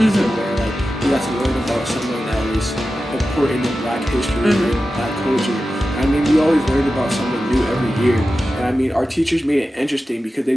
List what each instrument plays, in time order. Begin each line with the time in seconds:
Already playing: distorted electric guitar G2 D3 G3 D4, transistor combo organ B4 D5 G5
0.13 distorted electric guitar G2 D3, snare, crash
0.17 distorted electric guitar G3
0.35 distorted electric guitar D3 G3
0.57 kick, crash
0.79 kick
1.01 distorted electric guitar G2 D3 G3, snare, crash
1.22 distorted electric guitar D3 G3
1.44 distorted electric guitar D3 A3 D4, transistor combo organ A4 D5, kick, crash
1.49 transistor combo organ F#5
1.66 distorted electric guitar A3 D4
1.89 distorted electric guitar D3 A3 D4, snare, crash
2.10 distorted electric guitar A3 D4
2.33 kick, crash
2.55 kick
2.76 distorted electric guitar D3 A3 D4, snare, crash
2.97 distorted electric guitar A3 D4
3.20 distorted electric guitar D3 A3 D4, kick, crash
3.42 distorted electric guitar A3 D4
3.63 distorted electric guitar D3 A3 D4, snare, crash
3.86 distorted electric guitar A3 D4
4.07 kick, crash
4.29 kick
4.50 distorted electric guitar D3 A3 D4, snare, crash
4.72 distorted electric guitar G2 D3 G3, transistor combo organ B4 D5 G5, kick
4.94 distorted electric guitar G2 D3 G3, crash
5.16 distorted electric guitar D3 G3
5.37 distorted electric guitar G2 D3 G3, snare, crash
5.58 distorted electric guitar D3 G3
5.81 kick, crash
6.03 kick
6.22 distorted electric guitar G2 D3 G3, snare, crash
6.45 distorted electric guitar D3 G3
6.66 distorted electric guitar G2 D3 G3, kick, crash
6.88 distorted electric guitar D3 G3
7.09 distorted electric guitar G2 D3 G3, snare, crash
7.31 distorted electric guitar D3 G3
7.53 kick, snare
7.74 high tom
7.96 distorted electric guitar G2 D3 G3, mid tom
8.07 mid tom
8.18 distorted electric guitar D3 G3, floor tom
8.28 floor tom
8.38 distorted electric guitar D3 A3 D4, transistor combo organ A4 D5 F#5, kick, crash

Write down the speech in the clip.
so mm-hmm. where like we got to learn about someone that was important in black history mm-hmm. or in black culture. I mean, we always learned about someone new every year. And I mean, our teachers made it interesting because they